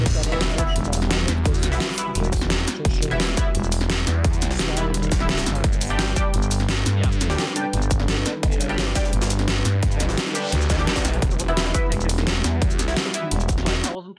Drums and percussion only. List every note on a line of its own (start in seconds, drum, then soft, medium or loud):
0.06 kick loud
0.06 closed hi-hat medium
0.06 crash loud
0.15 shaker soft
0.23 closed hi-hat medium
0.23 shaker medium
0.32 closed hi-hat soft
0.41 snare loud
0.41 closed hi-hat medium
0.50 snare soft
0.58 kick loud
0.58 closed hi-hat medium
0.58 closed hi-hat loud
0.58 shaker medium
0.76 closed hi-hat medium
0.84 shaker soft
0.93 closed hi-hat medium
0.93 open hi-hat medium
0.93 shaker medium
1.02 snare soft
1.02 closed hi-hat soft
1.11 snare loud
1.11 closed hi-hat medium
1.28 snare medium
1.28 closed hi-hat medium
1.28 closed hi-hat loud
1.28 shaker medium
1.45 kick loud
1.45 closed hi-hat medium
1.54 closed hi-hat soft
1.54 shaker soft
1.63 snare soft
1.63 closed hi-hat loud
1.63 closed hi-hat medium
1.63 shaker medium
1.72 snare medium
1.80 snare loud
1.80 closed hi-hat medium
1.89 snare soft
1.98 closed hi-hat medium
1.98 shaker medium
2.15 closed hi-hat medium
2.24 shaker soft
2.33 kick loud
2.33 closed hi-hat medium
2.33 shaker medium
2.41 snare soft
2.50 snare loud
2.50 closed hi-hat medium
2.68 snare medium
2.68 closed hi-hat medium
2.68 closed hi-hat loud
2.68 shaker medium
2.85 kick loud
2.85 closed hi-hat medium
2.94 shaker soft
3.02 closed hi-hat medium
3.02 shaker medium
3.11 closed hi-hat soft
3.20 snare loud
3.20 closed hi-hat medium
3.29 snare soft
3.37 kick loud
3.37 closed hi-hat medium
3.37 shaker medium
3.55 closed hi-hat medium
3.63 shaker soft
3.72 closed hi-hat medium
3.72 open hi-hat medium
3.72 shaker medium
3.81 snare soft
3.81 closed hi-hat soft
3.90 snare loud
3.90 closed hi-hat medium
4.07 snare medium
4.07 closed hi-hat loud
4.07 closed hi-hat medium
4.07 shaker medium
4.24 kick loud
4.24 closed hi-hat medium
4.33 closed hi-hat soft
4.33 shaker soft
4.42 snare soft
4.42 closed hi-hat medium
4.42 shaker medium
4.51 snare medium
4.59 snare loud
4.59 closed hi-hat medium
4.68 snare soft
4.77 closed hi-hat medium
4.77 shaker medium
4.94 closed hi-hat medium
5.03 shaker soft
5.12 kick loud
5.12 snare loud
5.12 closed hi-hat medium
5.12 shaker medium
5.20 snare soft
5.29 snare loud
5.29 closed hi-hat medium
5.38 snare loud
5.38 closed hi-hat medium
5.46 snare soft
5.46 closed hi-hat loud
5.46 shaker medium
5.55 closed hi-hat medium
5.64 kick loud
5.64 closed hi-hat medium
5.73 shaker soft
5.81 closed hi-hat medium
5.81 shaker medium
5.90 closed hi-hat soft
5.99 snare loud
5.99 closed hi-hat medium
6.08 snare soft
6.16 kick loud
6.16 closed hi-hat medium
6.16 shaker medium
6.34 closed hi-hat medium
6.34 closed hi-hat loud
6.42 shaker soft
6.51 closed hi-hat medium
6.51 open hi-hat medium
6.51 shaker medium
6.60 snare soft
6.60 closed hi-hat soft
6.69 snare loud
6.69 closed hi-hat medium
6.86 snare soft
6.86 closed hi-hat medium
6.86 shaker medium
7.04 kick loud
7.04 closed hi-hat medium
7.12 closed hi-hat soft
7.12 shaker soft
7.21 snare soft
7.21 closed hi-hat medium
7.21 shaker medium
7.30 snare medium
7.38 snare loud
7.38 closed hi-hat medium
7.47 snare soft
7.56 closed hi-hat medium
7.56 shaker medium
7.73 closed hi-hat medium
7.82 shaker soft
7.91 kick loud
7.91 closed hi-hat medium
7.91 shaker medium
8.00 snare soft
8.08 snare loud
8.08 closed hi-hat medium
8.26 snare soft
8.26 closed hi-hat medium
8.26 shaker medium
8.43 kick loud
8.43 closed hi-hat medium
8.52 shaker soft
8.61 closed hi-hat medium
8.61 closed hi-hat loud
8.61 shaker medium
8.69 closed hi-hat soft
8.78 snare loud
8.78 closed hi-hat medium
8.87 snare soft
8.95 kick loud
8.95 snare loud
8.95 closed hi-hat medium
8.95 shaker medium
9.04 snare soft
9.13 closed hi-hat medium
9.22 snare loud
9.22 closed hi-hat medium
9.22 shaker soft
9.30 snare soft
9.30 closed hi-hat medium
9.30 shaker medium
9.39 snare soft
9.39 closed hi-hat medium
9.48 snare loud
9.48 closed hi-hat medium
9.65 snare medium
9.65 closed hi-hat loud
9.65 closed hi-hat medium
9.65 shaker medium
9.83 kick loud
9.83 closed hi-hat medium
9.91 closed hi-hat soft
9.91 shaker soft
10.00 snare soft
10.00 closed hi-hat medium
10.00 closed hi-hat loud
10.00 shaker medium
10.09 snare medium
10.18 snare loud
10.18 closed hi-hat medium
10.26 snare soft
10.35 closed hi-hat medium
10.35 shaker medium
10.52 closed hi-hat medium
10.61 shaker soft
10.70 kick loud
10.70 snare loud
10.70 snare soft
10.70 closed hi-hat medium
10.70 shaker medium
10.79 snare soft
10.87 snare loud
10.87 closed hi-hat medium
10.96 kick medium
10.96 snare loud
10.96 closed hi-hat medium
10.96 shaker soft
11.05 snare soft
11.05 snare medium
11.05 closed hi-hat loud
11.05 shaker medium
11.14 closed hi-hat medium
11.22 kick loud
11.22 closed hi-hat medium
11.31 shaker soft
11.40 closed hi-hat loud
11.40 closed hi-hat medium
11.40 shaker medium
11.48 closed hi-hat soft
11.57 snare loud
11.57 closed hi-hat medium
11.66 snare soft
11.74 kick loud
11.74 closed hi-hat medium
11.74 shaker medium
11.92 closed hi-hat medium
11.92 closed hi-hat loud
12.01 shaker soft
12.09 closed hi-hat loud
12.09 open hi-hat medium
12.09 shaker medium
12.18 snare soft
12.18 closed hi-hat soft
12.27 snare loud
12.27 closed hi-hat medium
12.44 snare medium
12.44 closed hi-hat loud
12.44 closed hi-hat medium
12.44 shaker medium
12.62 kick loud
12.62 closed hi-hat medium
12.70 closed hi-hat soft
12.70 shaker soft
12.79 snare soft
12.79 closed hi-hat medium
12.79 closed hi-hat loud
12.79 shaker medium
12.88 snare medium
12.97 snare loud
12.97 closed hi-hat medium
13.05 snare soft
13.14 closed hi-hat medium
13.14 shaker medium
13.31 closed hi-hat loud
13.31 closed hi-hat medium
13.40 shaker soft
13.49 kick loud
13.49 closed hi-hat medium
13.49 shaker medium
13.58 snare soft
13.66 snare loud
13.66 closed hi-hat medium
13.84 snare medium
13.84 closed hi-hat medium
13.84 closed hi-hat loud
13.84 shaker medium